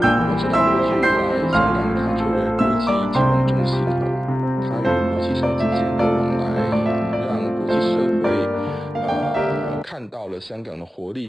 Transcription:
<<
  \new Staff \with { instrumentName = "Grand piano" } { \time 3/4 \key f \major \tempo 4 = 108 <g'' e''' g'''>4 <e'' c''' e'''>4 <c''' g''' c''''>4 | <f'' c''' f'''>2 <e'' e'''>8 <d'' d'''>8 | <c'' g'' c'''>2~ <c'' g'' c'''>8 r8 | <f' a' c''>4 d''16 e''16 f''8 <f' a' d''>4 |
<f' a' c''>16 d''16 e''8 d''4 <f' a' c''>4 | <g' bes' d''>4~ <g' bes' d''>16 f''16 g''16 f''16 <g' bes' e''>4 | }
  \new Staff \with { instrumentName = "Grand piano" } { \time 3/4 \key f \major <bes,, bes,>16 e16 g16 c'16 e'16 g'16 c''16 g'16 c''16 g'16 c'16 e16 | <a,, a,>16 f16 a16 c'16 f'16 a'16 c''16 a'16 bes,16 bes16 g16 d'16 | <c, c>16 c'16 g16 f'16 g'16 f'16 g'16 f'16 c16 c'16 g16 e'16 | f,16 a16 <c' f'>16 c8 a16 <c' f'>16 c16 a16 c16 <c' f'>16 a16 |
a,16 a16 <c' f'>16 f8 a16 <c' f'>16 f16 a16 f16 <c' f'>16 a16 | g,16 bes16 <bes d'>16 d8 bes16 <bes d'>16 d16 bes16 d16 <bes d'>16 bes16 | }
>>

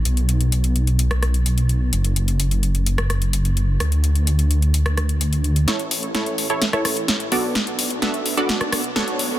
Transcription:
<<
  \new Staff \with { instrumentName = "Supersaw synth" } { \time 4/4 \key a \major \tempo 4 = 128 r1 | r1 | r1 | <e' a' cis''>4 <e' a' cis''>8. <e' a' cis''>16 r16 <e' a' cis''>4~ <e' a' cis''>16 <b d' fis' a' d''>8~ |
<b d' fis' a' d''>4 <b d' fis' a' e''>8. <b d' fis' a' d''>4 r16 <b d' fis' a' cis''>4 | }
  \new Staff \with { instrumentName = "Detuned saw bass" } { \clef bass \time 4/4 \key a \major b,,1 | fis,,1 | d,1 | a,,4 a,,8. a,,8 a,,4~ a,,16 b,,8~ |
b,,4 b,,8. b,,4~ b,,16 b,,4 | }
  \new DrumStaff \with { instrumentName = "Drums" } \drummode { \time 4/4 hh16 hh16 hh16 hh16 hh16 hh16 hh16 hh16 hh16 <hh ss>16 <hh ss>16 hh16 hh16 hh16 hh8 | hh16 hh16 hh16 hh16 hh16 hh16 hh16 hh16 hh16 <hh ss>16 <hh ss>16 hh16 hh16 hh16 hh8 | <hh ss>16 hh16 hh16 hh16 hh16 hh16 hh16 hh16 hh16 <hh ss>16 <hh ss>16 hh16 hh16 hh16 hh16 hh16 | <hh sn>16 hh16 hho16 hh16 <hh sn>16 hh16 hho16 hh16 <hh sn>16 <hh ss>16 <hho ss>16 hh16 <hh sn>16 hh16 hho8 |
<hh sn>16 hh16 hho16 hh16 <hh sn>16 hh16 hho16 hh16 <hh sn>16 <hh ss>16 <hho ss>16 hh16 <hh sn>16 hh16 hho8 | }
>>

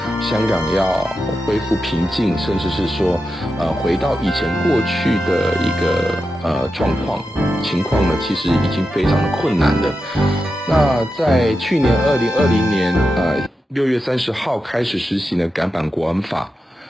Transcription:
<<
  \new Staff \with { instrumentName = "Violin section" } { \time 4/4 \key f \major \tempo 4 = 107 c'''2 bes''2 | a''2 g''2 | a''4 c'''2 g''8 a''8 | \key c \major c'''1 |
b''1 | a''1 | }
  \new Staff \with { instrumentName = "Bandoneon" } { \time 4/4 \key f \major <bes' d''>4.~ <bes' d''>16 <e'' g''>8 r4 r16 <f' b'>8~ | <f' b'>2 r4. <c'' f''>8~ | <c'' f''>2. r4 | \key c \major r4 <a' d''>8. <c'' e''>16 <a' c''>8. <b' d''>16 <c'' e''>8. <d'' f''>16 |
<d'' g''>8. <d'' f''>16 <b' e''>8. <b' d''>16 <g' b'>8 <b' d''>4 r8 | r4 <c'' g''>2. | }
  \new Staff \with { instrumentName = "Bandoneon" } { \time 4/4 \key f \major <d' f' bes'>2 <c' e' g'>2 | <d' f' a'>2 <c' e' a'>2 | <a f' g'>1 | \key c \major <c' e' a'>8 r8 <c' e' a'>8 r8 <c' e' a'>8 r8 <c' e' a'>8 r8 |
<b d' g'>8 r8 <b d' g'>8 r8 <b d' g'>8 r8 <b d' g'>8 r8 | <c' f' a'>8 r8 <c' f' a'>8 r8 <c' f' a'>8 r8 <c' f' a'>8 r8 | }
  \new Staff \with { instrumentName = "Upright piano" } { \clef bass \time 4/4 \key f \major <bes,, bes, d f bes f'>2 <c, c e g e'>2 | <d, d f a f'>2 <c, c g a e'>2 | <f, c f g a f'>1 | \key c \major <c, c g a e'>8 r8 <g,, g, c g a e'>8 r8 <c, c g a e'>8 r8 <g,, g, c g a e'>8 r8 |
<g,, g, d g b g'>8 r8 <d, d g b g'>8 r8 <g,, g, d g b g'>8 r8 <d, d g b g'>8 r8 | <f, f a c' a'>8 r8 <c, c f a c' a'>8 r8 <f, f a c' a'>8 r8 <c, c f a c' a'>8 r32 e,32 f,32 r32 | }
  \new Staff \with { instrumentName = "Double bass" } { \clef bass \time 4/4 \key f \major bes,,2 c,2 | d,2 c,2 | f,1 | \key c \major c,8 r8 g,,8 r8 c,8 r8 g,,8 r8 |
g,,8 r8 d,8 r8 g,,8 r8 d,8 r8 | f,8 r8 c,8 r8 f,8 r8 c,8 f,,8 | }
>>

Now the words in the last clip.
香港要恢复平静，甚至是说呃回到以前过去的一个呃状况情况呢，其实已经非常的困难了。那在去年二零二零年呃六月三十号开始实行的港版国安法，